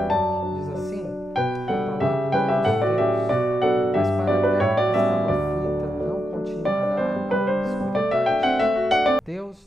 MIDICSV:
0, 0, Header, 1, 2, 480
1, 0, Start_track
1, 0, Key_signature, 2, "major"
1, 0, Tempo, 638978
1, 82, Time_signature, 2, 2, 24, 8
1, 2963, Tempo, 679502
1, 4883, Tempo, 643087
1, 6770, End_track
2, 0, Start_track
2, 0, Title_t, "Grand piano"
2, 0, Program_c, 0, 0
2, 0, Control_c, 0, 64, 127
2, 0, Note_on_c, 0, 40, 43
2, 0, Note_on_c, 0, 55, 35
2, 0, Note_on_c, 0, 61, 35
2, 0, Note_on_c, 0, 64, 33
2, 0, Note_on_c, 0, 66, 49
2, 0, Note_on_c, 0, 67, 45
2, 0, Note_on_c, 0, 71, 44
2, 0, Note_on_c, 0, 74, 62
2, 0, Note_on_c, 0, 76, 61
2, 0, Note_on_c, 0, 79, 66
2, 74, Note_on_c, 0, 81, 74
2, 76, Note_off_c, 0, 71, 0
2, 80, Note_off_c, 0, 79, 0
2, 82, Note_off_c, 0, 74, 0
2, 82, Note_on_c, 0, 42, 45
2, 82, Note_on_c, 0, 74, 51
2, 89, Control_c, 0, 64, 0
2, 93, Note_off_c, 0, 76, 0
2, 94, Note_off_c, 0, 55, 0
2, 95, Note_off_c, 0, 61, 0
2, 95, Note_off_c, 0, 66, 0
2, 96, Note_off_c, 0, 67, 0
2, 98, Note_off_c, 0, 40, 0
2, 98, Note_off_c, 0, 64, 0
2, 225, Control_c, 0, 64, 127
2, 313, Note_off_c, 0, 42, 0
2, 318, Note_on_c, 0, 54, 31
2, 319, Note_on_c, 0, 62, 38
2, 534, Note_off_c, 0, 54, 0
2, 534, Note_off_c, 0, 62, 0
2, 557, Note_on_c, 0, 54, 36
2, 560, Note_on_c, 0, 62, 42
2, 570, Control_c, 0, 64, 0
2, 773, Note_off_c, 0, 54, 0
2, 774, Note_off_c, 0, 62, 0
2, 787, Note_on_c, 0, 54, 36
2, 789, Note_on_c, 0, 62, 36
2, 1006, Note_off_c, 0, 74, 0
2, 1007, Note_off_c, 0, 54, 0
2, 1008, Note_off_c, 0, 62, 0
2, 1020, Note_on_c, 0, 79, 81
2, 1028, Note_on_c, 0, 47, 50
2, 1031, Note_on_c, 0, 71, 55
2, 1033, Note_off_c, 0, 81, 0
2, 1191, Control_c, 0, 64, 127
2, 1257, Note_off_c, 0, 71, 0
2, 1262, Note_on_c, 0, 78, 69
2, 1265, Note_off_c, 0, 47, 0
2, 1268, Note_off_c, 0, 79, 0
2, 1271, Note_on_c, 0, 55, 38
2, 1272, Note_on_c, 0, 69, 55
2, 1275, Note_on_c, 0, 62, 38
2, 1489, Note_off_c, 0, 55, 0
2, 1490, Note_off_c, 0, 62, 0
2, 1496, Note_off_c, 0, 69, 0
2, 1505, Note_on_c, 0, 76, 79
2, 1508, Note_off_c, 0, 78, 0
2, 1510, Note_on_c, 0, 49, 57
2, 1510, Note_on_c, 0, 67, 57
2, 1521, Control_c, 0, 64, 0
2, 1648, Control_c, 0, 64, 127
2, 1733, Note_off_c, 0, 67, 0
2, 1743, Note_off_c, 0, 49, 0
2, 1745, Note_on_c, 0, 79, 79
2, 1748, Note_off_c, 0, 76, 0
2, 1749, Note_on_c, 0, 55, 40
2, 1756, Note_on_c, 0, 61, 42
2, 1757, Note_on_c, 0, 71, 64
2, 1758, Note_on_c, 0, 64, 44
2, 1866, Note_off_c, 0, 71, 0
2, 1866, Note_on_c, 0, 76, 77
2, 1869, Note_off_c, 0, 79, 0
2, 1876, Note_on_c, 0, 67, 60
2, 1967, Note_off_c, 0, 55, 0
2, 1971, Note_off_c, 0, 61, 0
2, 1972, Note_off_c, 0, 64, 0
2, 1986, Note_off_c, 0, 67, 0
2, 1988, Note_on_c, 0, 78, 79
2, 1990, Note_off_c, 0, 76, 0
2, 1996, Note_on_c, 0, 45, 56
2, 1998, Note_on_c, 0, 69, 72
2, 1999, Control_c, 0, 64, 0
2, 2109, Note_off_c, 0, 69, 0
2, 2112, Note_off_c, 0, 78, 0
2, 2116, Note_on_c, 0, 74, 78
2, 2124, Note_on_c, 0, 66, 58
2, 2147, Control_c, 0, 64, 127
2, 2230, Note_off_c, 0, 45, 0
2, 2233, Note_off_c, 0, 66, 0
2, 2237, Note_off_c, 0, 74, 0
2, 2237, Note_on_c, 0, 76, 77
2, 2243, Note_on_c, 0, 54, 41
2, 2247, Note_on_c, 0, 61, 39
2, 2249, Note_on_c, 0, 67, 56
2, 2459, Note_off_c, 0, 54, 0
2, 2461, Note_off_c, 0, 61, 0
2, 2469, Note_off_c, 0, 67, 0
2, 2473, Note_on_c, 0, 74, 82
2, 2478, Note_on_c, 0, 47, 62
2, 2480, Note_off_c, 0, 76, 0
2, 2484, Note_on_c, 0, 66, 61
2, 2485, Control_c, 0, 64, 0
2, 2614, Control_c, 0, 64, 127
2, 2706, Note_off_c, 0, 66, 0
2, 2712, Note_off_c, 0, 47, 0
2, 2716, Note_on_c, 0, 78, 80
2, 2717, Note_off_c, 0, 74, 0
2, 2722, Note_on_c, 0, 54, 44
2, 2725, Note_on_c, 0, 69, 64
2, 2728, Note_on_c, 0, 59, 40
2, 2730, Note_on_c, 0, 62, 45
2, 2938, Note_off_c, 0, 54, 0
2, 2941, Note_off_c, 0, 59, 0
2, 2943, Note_off_c, 0, 62, 0
2, 2947, Note_off_c, 0, 69, 0
2, 2959, Note_off_c, 0, 78, 0
2, 2959, Note_on_c, 0, 76, 83
2, 2966, Control_c, 0, 64, 0
2, 2967, Note_on_c, 0, 43, 53
2, 2969, Note_on_c, 0, 67, 59
2, 3116, Control_c, 0, 64, 127
2, 3180, Note_off_c, 0, 67, 0
2, 3188, Note_off_c, 0, 43, 0
2, 3191, Note_off_c, 0, 76, 0
2, 3196, Note_on_c, 0, 74, 76
2, 3201, Note_on_c, 0, 55, 38
2, 3204, Note_on_c, 0, 59, 37
2, 3204, Note_on_c, 0, 66, 57
2, 3209, Note_on_c, 0, 62, 42
2, 3306, Note_off_c, 0, 62, 0
2, 3307, Note_off_c, 0, 66, 0
2, 3309, Note_on_c, 0, 71, 73
2, 3311, Note_off_c, 0, 74, 0
2, 3317, Note_on_c, 0, 62, 56
2, 3408, Note_off_c, 0, 55, 0
2, 3410, Note_off_c, 0, 59, 0
2, 3423, Note_off_c, 0, 62, 0
2, 3426, Note_on_c, 0, 73, 84
2, 3427, Note_off_c, 0, 71, 0
2, 3429, Note_on_c, 0, 45, 55
2, 3433, Control_c, 0, 64, 0
2, 3434, Note_on_c, 0, 64, 62
2, 3541, Note_off_c, 0, 64, 0
2, 3545, Note_off_c, 0, 73, 0
2, 3549, Note_on_c, 0, 74, 84
2, 3558, Note_on_c, 0, 66, 57
2, 3581, Control_c, 0, 64, 127
2, 3658, Note_off_c, 0, 45, 0
2, 3663, Note_off_c, 0, 66, 0
2, 3665, Note_on_c, 0, 76, 79
2, 3666, Note_off_c, 0, 74, 0
2, 3671, Note_on_c, 0, 55, 38
2, 3673, Note_on_c, 0, 67, 56
2, 3674, Note_on_c, 0, 59, 43
2, 3676, Note_on_c, 0, 61, 45
2, 3887, Note_off_c, 0, 55, 0
2, 3888, Note_off_c, 0, 59, 0
2, 3889, Note_off_c, 0, 61, 0
2, 3895, Note_off_c, 0, 67, 0
2, 3907, Note_off_c, 0, 76, 0
2, 3908, Note_on_c, 0, 74, 70
2, 3915, Note_on_c, 0, 38, 49
2, 3918, Control_c, 0, 64, 0
2, 3918, Note_on_c, 0, 66, 48
2, 4034, Control_c, 0, 64, 127
2, 4151, Note_off_c, 0, 38, 0
2, 4163, Note_on_c, 0, 54, 37
2, 4165, Note_on_c, 0, 57, 32
2, 4170, Note_on_c, 0, 62, 39
2, 4379, Note_off_c, 0, 54, 0
2, 4380, Note_off_c, 0, 57, 0
2, 4383, Note_off_c, 0, 62, 0
2, 4409, Control_c, 0, 64, 0
2, 4409, Note_on_c, 0, 54, 40
2, 4414, Note_on_c, 0, 57, 36
2, 4417, Note_on_c, 0, 62, 42
2, 4618, Note_off_c, 0, 66, 0
2, 4623, Note_off_c, 0, 54, 0
2, 4626, Note_off_c, 0, 57, 0
2, 4627, Note_off_c, 0, 62, 0
2, 4642, Note_off_c, 0, 74, 0
2, 4648, Note_on_c, 0, 54, 35
2, 4651, Note_on_c, 0, 57, 36
2, 4652, Note_on_c, 0, 62, 40
2, 4860, Note_off_c, 0, 54, 0
2, 4862, Note_off_c, 0, 57, 0
2, 4862, Note_off_c, 0, 62, 0
2, 4877, Note_on_c, 0, 74, 76
2, 4885, Note_on_c, 0, 55, 49
2, 5008, Note_on_c, 0, 62, 42
2, 5034, Control_c, 0, 64, 127
2, 5115, Note_on_c, 0, 72, 70
2, 5122, Note_on_c, 0, 59, 42
2, 5125, Note_off_c, 0, 74, 0
2, 5202, Note_off_c, 0, 62, 0
2, 5243, Note_off_c, 0, 55, 0
2, 5255, Note_on_c, 0, 55, 44
2, 5320, Note_off_c, 0, 59, 0
2, 5362, Note_off_c, 0, 55, 0
2, 5365, Note_off_c, 0, 72, 0
2, 5367, Note_on_c, 0, 71, 78
2, 5373, Note_on_c, 0, 55, 51
2, 5378, Control_c, 0, 64, 0
2, 5486, Note_on_c, 0, 72, 75
2, 5490, Note_off_c, 0, 71, 0
2, 5495, Note_on_c, 0, 62, 48
2, 5615, Note_on_c, 0, 59, 46
2, 5687, Note_off_c, 0, 62, 0
2, 5723, Note_off_c, 0, 55, 0
2, 5734, Note_on_c, 0, 55, 45
2, 5807, Note_off_c, 0, 59, 0
2, 5843, Note_on_c, 0, 74, 81
2, 5850, Note_on_c, 0, 57, 58
2, 5851, Note_off_c, 0, 72, 0
2, 5854, Note_off_c, 0, 55, 0
2, 5966, Note_on_c, 0, 76, 91
2, 5968, Note_off_c, 0, 74, 0
2, 5970, Note_on_c, 0, 66, 48
2, 6017, Control_c, 0, 64, 127
2, 6077, Note_on_c, 0, 79, 86
2, 6085, Note_on_c, 0, 62, 43
2, 6090, Note_off_c, 0, 76, 0
2, 6163, Note_off_c, 0, 66, 0
2, 6203, Note_on_c, 0, 78, 96
2, 6205, Note_off_c, 0, 79, 0
2, 6205, Note_on_c, 0, 60, 51
2, 6280, Note_off_c, 0, 62, 0
2, 6317, Note_off_c, 0, 57, 0
2, 6325, Note_on_c, 0, 76, 99
2, 6326, Note_off_c, 0, 78, 0
2, 6328, Note_on_c, 0, 57, 59
2, 6340, Control_c, 0, 64, 0
2, 6398, Note_off_c, 0, 60, 0
2, 6447, Note_on_c, 0, 66, 60
2, 6561, Note_on_c, 0, 78, 105
2, 6563, Note_off_c, 0, 76, 0
2, 6564, Note_on_c, 0, 62, 55
2, 6636, Note_off_c, 0, 66, 0
2, 6672, Note_on_c, 0, 74, 94
2, 6678, Note_on_c, 0, 60, 54
2, 6681, Note_off_c, 0, 78, 0
2, 6753, Note_off_c, 0, 62, 0
2, 6770, Note_off_c, 0, 57, 0
2, 6770, Note_off_c, 0, 60, 0
2, 6770, Note_off_c, 0, 74, 0
2, 6770, End_track
0, 0, End_of_file